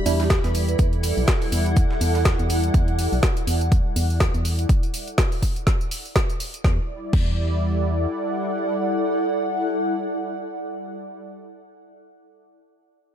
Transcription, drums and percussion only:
0.06 open hi-hat, tambourine, shaker
0.20 snare, tambourine
0.30 kick, snare, closed hi-hat, tambourine, shaker
0.44 snare, closed hi-hat, tambourine
0.55 open hi-hat, tambourine, shaker
0.68 closed hi-hat, tambourine
0.79 kick, closed hi-hat, tambourine, shaker
0.93 closed hi-hat
1.03 open hi-hat, tambourine, shaker
1.17 tambourine
1.28 kick, snare, closed hi-hat, tambourine, shaker
1.42 open hi-hat, tambourine
1.52 open hi-hat, tambourine, shaker
1.66 closed hi-hat, tambourine
1.77 kick, closed hi-hat, tambourine, shaker
1.91 snare
2.01 open hi-hat, tambourine, shaker
2.15 snare, tambourine
2.25 kick, snare, closed hi-hat, tambourine, shaker
2.39 closed hi-hat, tambourine
2.50 open hi-hat, tambourine, shaker
2.64 closed hi-hat, tambourine
2.74 kick, closed hi-hat, tambourine
2.88 closed hi-hat
2.99 open hi-hat, tambourine
3.13 tambourine
3.23 kick, snare, closed hi-hat, tambourine
3.37 closed hi-hat, tambourine
3.47 open hi-hat, tambourine
3.61 closed hi-hat, tambourine
3.72 kick, closed hi-hat, tambourine
3.96 open hi-hat, tambourine
4.10 tambourine
4.20 kick, snare, closed hi-hat, tambourine
4.34 closed hi-hat, tambourine
4.45 open hi-hat, tambourine
4.59 closed hi-hat, tambourine
4.69 kick, closed hi-hat, tambourine
4.83 closed hi-hat, tambourine
4.94 open hi-hat, tambourine
5.08 closed hi-hat, tambourine
5.18 kick, snare, closed hi-hat, tambourine
5.32 open hi-hat, tambourine
5.42 kick, open hi-hat, tambourine
5.56 closed hi-hat, tambourine
5.67 kick, snare, closed hi-hat, tambourine
5.81 tambourine
5.91 open hi-hat, tambourine
6.05 tambourine
6.16 kick, snare, closed hi-hat, tambourine
6.30 closed hi-hat, tambourine
6.40 open hi-hat, tambourine
6.54 closed hi-hat, tambourine
6.64 kick, snare
7.13 kick, crash

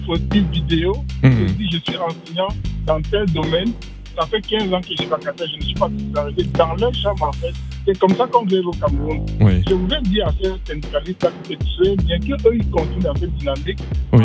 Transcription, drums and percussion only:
0.15 closed hi-hat
0.31 snare, closed hi-hat
0.54 closed hi-hat
0.70 closed hi-hat
0.94 closed hi-hat
1.09 closed hi-hat
1.32 snare, closed hi-hat
1.48 closed hi-hat
1.71 closed hi-hat
1.86 snare, closed hi-hat
2.10 closed hi-hat
2.26 closed hi-hat
2.50 closed hi-hat
2.65 closed hi-hat
2.88 closed hi-hat
3.04 closed hi-hat
3.28 closed hi-hat
3.43 snare, closed hi-hat
3.66 closed hi-hat
3.82 closed hi-hat
4.06 closed hi-hat
4.21 closed hi-hat
4.44 closed hi-hat
4.60 snare, closed hi-hat
4.83 closed hi-hat
4.97 snare, closed hi-hat
5.22 closed hi-hat
5.38 closed hi-hat
5.61 closed hi-hat
5.76 closed hi-hat
5.99 closed hi-hat
6.16 closed hi-hat
6.39 closed hi-hat
6.55 snare, closed hi-hat
6.78 closed hi-hat
6.94 closed hi-hat
7.17 closed hi-hat
7.33 closed hi-hat
7.55 closed hi-hat
7.71 closed hi-hat
7.95 closed hi-hat
8.09 snare, closed hi-hat
8.33 closed hi-hat
8.50 closed hi-hat
8.73 closed hi-hat
8.87 kick, closed hi-hat
9.11 closed hi-hat
9.27 closed hi-hat
9.48 kick, closed hi-hat
9.67 snare, closed hi-hat
9.90 closed hi-hat
10.05 closed hi-hat
10.26 kick, closed hi-hat
10.44 closed hi-hat
10.66 closed hi-hat
10.83 snare, closed hi-hat
11.06 closed hi-hat
11.20 snare, closed hi-hat
11.45 closed hi-hat
11.61 kick, closed hi-hat
11.84 closed hi-hat
11.99 kick, closed hi-hat
12.22 closed hi-hat
12.39 closed hi-hat
12.60 kick, closed hi-hat
12.78 snare, closed hi-hat
13.01 closed hi-hat
13.15 kick, closed hi-hat
13.40 closed hi-hat
13.56 closed hi-hat
13.78 snare, closed hi-hat
13.92 kick, closed hi-hat

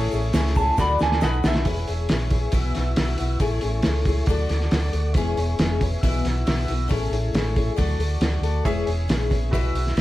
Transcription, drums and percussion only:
0.11 shaker
0.33 snare, open hi-hat, shaker
0.46 snare
0.55 kick, shaker
0.77 kick, snare, shaker
0.99 snare, shaker
1.12 snare
1.21 snare, shaker
1.43 snare, shaker
1.55 snare
1.65 kick, open hi-hat
1.88 open hi-hat
2.09 snare, open hi-hat
2.30 kick, open hi-hat
2.52 kick, open hi-hat
2.75 snare, open hi-hat
2.96 snare, open hi-hat
3.18 open hi-hat
3.40 kick, open hi-hat
3.61 open hi-hat
3.82 snare, open hi-hat
4.05 kick, open hi-hat
4.26 kick, open hi-hat
4.49 snare, open hi-hat
4.61 snare
4.71 snare, open hi-hat
4.93 open hi-hat
5.14 kick, open hi-hat
5.37 open hi-hat
5.59 snare, open hi-hat
5.81 kick, open hi-hat
6.03 kick, open hi-hat
6.25 snare, open hi-hat
6.47 snare, open hi-hat
6.68 open hi-hat
6.91 kick, open hi-hat
7.13 open hi-hat
7.35 snare, open hi-hat
7.56 kick, open hi-hat
7.78 kick, open hi-hat
8.00 open hi-hat
8.21 snare, open hi-hat
8.43 open hi-hat
8.65 kick, open hi-hat
8.87 open hi-hat
9.09 snare, open hi-hat
9.31 kick, open hi-hat
9.53 kick, open hi-hat
9.75 open hi-hat
9.87 snare
9.97 open hi-hat

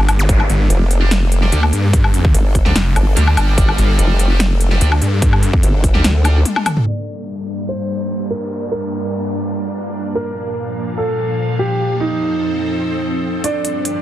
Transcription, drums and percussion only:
0.09 closed hi-hat, low woodblock
0.29 kick, closed hi-hat
0.40 low woodblock
0.50 closed hi-hat
0.70 closed hi-hat
0.91 closed hi-hat
1.11 snare, closed hi-hat
1.32 closed hi-hat
1.43 snare
1.52 closed hi-hat
1.63 low woodblock
1.73 closed hi-hat
1.93 kick, closed hi-hat
2.04 low woodblock
2.14 closed hi-hat
2.25 kick
2.35 closed hi-hat
2.55 kick, closed hi-hat
2.66 snare
2.76 snare, closed hi-hat
2.96 closed hi-hat, low woodblock
3.17 closed hi-hat
3.27 low woodblock
3.37 closed hi-hat, low woodblock
3.58 kick, closed hi-hat
3.69 low woodblock
3.78 closed hi-hat
3.99 closed hi-hat
4.19 closed hi-hat
4.40 snare, closed hi-hat
4.61 closed hi-hat
4.71 snare
4.81 closed hi-hat
4.92 low woodblock
5.02 closed hi-hat
5.22 kick, closed hi-hat
5.33 low woodblock
5.43 closed hi-hat
5.53 kick
5.63 closed hi-hat
5.84 kick, closed hi-hat
5.95 snare
6.04 snare, closed hi-hat
6.25 closed hi-hat, low woodblock
6.45 closed hi-hat, high tom
6.56 high tom, low woodblock
6.66 closed hi-hat, mid tom, low woodblock
6.77 mid tom
13.44 closed hi-hat
13.65 closed hi-hat
13.85 closed hi-hat

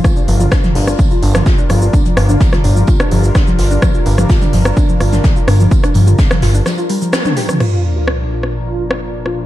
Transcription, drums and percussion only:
0.04 kick, cross-stick, tambourine, shaker
0.17 shaker
0.28 open hi-hat, tambourine
0.40 closed hi-hat, mid tom, shaker
0.51 kick, cross-stick, snare, tambourine, shaker
0.63 snare, mid tom, shaker
0.75 snare, open hi-hat
0.87 cross-stick, shaker
0.99 kick, tambourine, shaker
1.11 shaker
1.23 open hi-hat, tambourine
1.35 cross-stick, snare, mid tom, shaker
1.46 kick, snare, tambourine, shaker
1.58 shaker
1.69 cross-stick, open hi-hat, tambourine
1.82 shaker
1.93 kick, tambourine, shaker
2.05 closed hi-hat, shaker
2.17 cross-stick, open hi-hat, tambourine
2.29 closed hi-hat, mid tom, shaker
2.40 kick, snare, tambourine, shaker
2.52 cross-stick, snare, mid tom, shaker
2.64 open hi-hat, tambourine
2.76 shaker
2.87 kick, tambourine, shaker
3.00 cross-stick, shaker
3.11 open hi-hat, tambourine
3.23 closed hi-hat, shaker
3.35 kick, cross-stick, snare, tambourine, shaker
3.47 snare, shaker
3.59 snare, open hi-hat, tambourine
3.71 shaker
3.82 kick, cross-stick, tambourine, shaker
3.94 shaker
4.06 open hi-hat, tambourine
4.18 cross-stick, closed hi-hat, mid tom, shaker
4.30 kick, snare, tambourine, shaker
4.41 snare, mid tom, shaker
4.53 snare, open hi-hat
4.65 cross-stick, shaker
4.77 kick, tambourine, shaker
4.89 shaker
5.00 cross-stick, open hi-hat, tambourine
5.12 snare, mid tom, shaker
5.24 kick, snare, tambourine, shaker
5.36 shaker
5.48 cross-stick, open hi-hat, tambourine
5.60 shaker
5.71 kick, tambourine, shaker
5.83 cross-stick, closed hi-hat, shaker
5.94 open hi-hat, tambourine
6.07 closed hi-hat, mid tom, shaker
6.19 kick, snare, tambourine, shaker
6.31 cross-stick, snare, mid tom, shaker
6.42 snare, open hi-hat, tambourine
6.54 shaker
6.66 cross-stick, snare, tambourine, shaker
6.78 shaker
6.89 open hi-hat, tambourine
7.02 closed hi-hat, shaker
7.12 cross-stick, snare, high tom, tambourine, shaker
7.25 snare, mid tom, high tom, shaker
7.36 snare, open hi-hat, tambourine
7.49 cross-stick, mid tom, shaker
7.60 cross-stick, crash
7.96 closed hi-hat
8.08 cross-stick
8.20 snare
8.31 snare, open hi-hat
8.43 cross-stick
8.78 tambourine
8.90 cross-stick, snare
9.26 cross-stick

